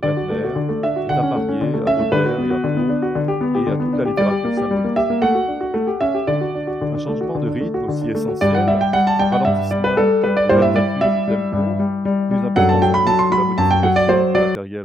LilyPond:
<<
  \new Staff \with { instrumentName = "Grand piano" } { \time 4/4 \key d \major \tempo 4 = 116 << { d''4. e''8 fis''4. e''8 | b'2.~ b'8 r8 | d''4. e''8 fis''4. e''8 | d''2.~ d''8 r8 |
\key c \lydian d''16 fis''16 e''16 g''16 fis''16 a''16 g''16 fis''16 e''8 d''16 b'16 a'8 b'16 d''16 | c''16 e''16 d''8 e''2~ e''8 r8 | fis''16 a''16 g''16 b''16 a''16 c'''16 b''8 a''16 g''16 fis''16 d''16 c''8 d''8 | } \\ { r1 | r1 | r1 | r1 |
g'1 | <e' g'>1 | <d' a'>1 | } >> }
  \new Staff \with { instrumentName = "Grand piano" } { \time 4/4 \key d \major d16 fis'16 a16 fis'16 d16 a16 d'16 fis'16 d16 cis'16 a16 cis'16 d16 a16 cis'16 a16 | d16 fis'16 b16 fis'16 d16 b16 d'16 fis'16 d16 g'16 b16 g'16 d16 b16 d'16 g'16 | g16 g'16 bes16 g'16 g16 bes16 g'16 bes16 a16 fis'16 d'16 fis'16 a16 g'16 cis'16 g'16 | d16 fis'16 d'16 fis'16 d16 d'16 a16 fis'16 d16 d'16 a16 fis'16 d16 d'16 a16 fis'16 |
\key c \lydian <g, g>8 g8 g8 g8 <g, g>8 g8 g8 g8 | <g, g>8 g8 g8 g8 <g, g>8 g8 g8 g8 | <fis, fis>8 fis8 fis8 fis8 <fis, fis>8 fis8 fis8 fis8 | }
>>